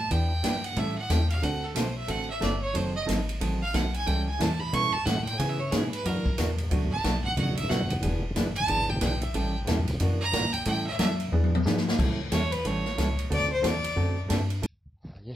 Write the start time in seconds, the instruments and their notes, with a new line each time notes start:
Already playing: fiddle A5
0.11 analog synth bass E2, hollow-body jazz guitar E3 B3 D4 G4, fiddle G5, kick, ride
0.43 analog synth bass G2, hollow-body jazz guitar E3 B3 D4 G4, kick, snare, hi-hat pedal, ride
0.64 fiddle F#5, ride
0.76 analog synth bass A2, hollow-body jazz guitar E3 G3 C#4 E4 A4, fiddle E5, kick, ride
0.98 fiddle F#5
1.10 analog synth bass E2, hollow-body jazz guitar E3 G3 C#4 E4 A4, fiddle G5, kick, snare, hi-hat pedal, ride
1.30 fiddle F5, ride
1.42 analog synth bass D2, hollow-body jazz guitar D3 A3 C4 F#4 A4, fiddle F#5, kick, ride
1.64 fiddle A4
1.75 analog synth bass B1, hollow-body jazz guitar D3 A3 C4 F#4 A4, fiddle C5, kick, snare, hi-hat pedal, ride
1.97 fiddle E5
2.08 analog synth bass A1, hollow-body jazz guitar D3 A3 C4 F#4 A4, fiddle F#5, kick, ride
2.30 fiddle E5
2.40 analog synth bass G1, hollow-body jazz guitar D3 A3 C4 F#4 A4, fiddle D5, kick, snare, hi-hat pedal, ride
2.61 fiddle C#5
2.74 analog synth bass F#1, hollow-body jazz guitar D#3 F#3 C4 D#4 A4, fiddle C5, kick, ride
2.96 fiddle D#5
3.06 analog synth bass G#1, hollow-body jazz guitar D#3 F#3 C4 D#4 A4, kick, snare, hi-hat pedal, ride
3.29 ride
3.41 analog synth bass A1, hollow-body jazz guitar D#3 F#3 C4 D#4 A4, kick, ride
3.62 fiddle F5
3.74 analog synth bass B1, hollow-body jazz guitar D#3 F#3 C4 D#4 A4, fiddle F#5, kick, snare, hi-hat pedal, ride
3.94 fiddle G#5, ride
4.06 analog synth bass C#2, hollow-body jazz guitar E3 G3 C#4 E4 A4, fiddle G5, kick, ride
4.28 fiddle G#5
4.39 analog synth bass E2, hollow-body jazz guitar E3 G3 C#4 E4 A4, fiddle A5, kick, snare, hi-hat pedal, ride
4.60 fiddle B5
4.73 analog synth bass B2, hollow-body jazz guitar E3 G3 C#4 E4 A4, fiddle C#6, kick, ride
4.92 analog synth bass B2, fiddle A5
5.05 analog synth bass A2, hollow-body jazz guitar E3 G3 C#4 E4 A4, fiddle F#5, kick, snare, hi-hat pedal, ride
5.24 fiddle G5, ride
5.38 analog synth bass C#3, hollow-body jazz guitar C#3 E3 B3 C#4 G#4, fiddle G#5, kick, ride
5.49 fiddle E5
5.60 fiddle C#5
5.71 analog synth bass G#2, hollow-body jazz guitar C#3 E3 B3 C#4 G#4, fiddle G#4, kick, snare, hi-hat pedal, ride
5.89 fiddle B4, ride
6.05 analog synth bass F#2, hollow-body jazz guitar E3 A#3 D4 F#4, fiddle A#4, kick, ride
6.26 kick
6.38 analog synth bass E2, hollow-body jazz guitar E3 A#3 D4 F#4, kick, snare, hi-hat pedal, ride
6.58 ride
6.71 analog synth bass D2, hollow-body jazz guitar B2 F#3 A3 D4 F#4, kick, ride
6.91 analog synth bass D2, fiddle A5
7.04 analog synth bass B1, hollow-body jazz guitar B2 F#3 A3 D4 F#4, kick, snare, hi-hat pedal, ride
7.24 fiddle F#5
7.37 analog synth bass C#2, hollow-body jazz guitar B2 F#3 A3 D4 F#4, fiddle F#5, kick, ride
7.56 fiddle E5, ride
7.69 analog synth bass B1, hollow-body jazz guitar B2 F#3 A3 D4 F#4, fiddle F#5, kick, snare, hi-hat pedal
7.90 ride
8.02 analog synth bass E1, hollow-body jazz guitar E3 B3 D4 G#4, kick, ride
8.35 analog synth bass F#1, hollow-body jazz guitar E3 B3 D4 G#4, kick, snare, hi-hat pedal, ride
8.55 fiddle A5, ride
8.68 analog synth bass G#1, hollow-body jazz guitar E3 B3 D4 G#4, kick, ride
8.89 fiddle G5
9.00 analog synth bass B1, hollow-body jazz guitar E3 B3 D4 G#4, fiddle G5, kick, snare, hi-hat pedal, ride
9.22 fiddle E5, ride
9.34 analog synth bass A1, hollow-body jazz guitar E3 G3 C#4 E4 A4, fiddle G5, kick, ride
9.67 analog synth bass E2, hollow-body jazz guitar E3 G3 C#4 E4 A4, kick, snare, hi-hat pedal, ride
9.88 analog synth bass E2, ride
10.00 analog synth bass F#2, hollow-body jazz guitar E3 A#3 D4 F#4, kick, ride
10.21 fiddle A#5
10.32 analog synth bass A#2, hollow-body jazz guitar E3 A#3 D4 F#4, kick, snare, hi-hat pedal, ride
10.53 fiddle G5, ride
10.65 analog synth bass A2, hollow-body jazz guitar E3 G3 C#4 E4 A4, fiddle G5, kick, ride
10.87 fiddle E5
10.99 analog synth bass F#2, hollow-body jazz guitar E3 G3 C#4 E4 A4, fiddle E5, kick, snare, hi-hat pedal, ride
11.20 ride
11.32 analog synth bass E2, hollow-body jazz guitar E3 B3 D4 G#4, high tom
11.44 high tom
11.55 high tom
11.66 analog synth bass G#2, hollow-body jazz guitar E3 B3 D4 G#4, snare, hi-hat pedal
11.77 snare
11.88 snare
11.98 analog synth bass C#2, hollow-body jazz guitar E3 G3 C#4 E4 A4, kick, crash
12.32 analog synth bass E2, hollow-body jazz guitar E3 G3 C#4 E4 A4, fiddle C#5, kick, snare, hi-hat pedal, ride
12.52 fiddle B4, ride
12.65 analog synth bass A1, hollow-body jazz guitar E3 G3 C#4 E4 A4, fiddle C#5, kick, ride
12.85 snare
12.97 analog synth bass C#2, hollow-body jazz guitar E3 G3 C#4 E4 A4, kick, snare, hi-hat pedal, ride
13.19 ride
13.30 analog synth bass D2, hollow-body jazz guitar D3 A3 C4 F#4 A4, fiddle D5, kick, ride
13.53 fiddle C5
13.62 analog synth bass E2, hollow-body jazz guitar D3 A3 C4 F#4 A4, kick, snare, hi-hat pedal, ride
13.67 fiddle D5
13.84 ride
13.96 analog synth bass F#2, hollow-body jazz guitar D3 A3 C4 F#4 A4, kick
14.28 analog synth bass G2, hollow-body jazz guitar D3 A3 C4 F#4 A4, kick, snare, hi-hat pedal, ride
14.50 ride
14.62 analog synth bass A2, hollow-body jazz guitar E3 G3 C#4 E4 A4, kick, ride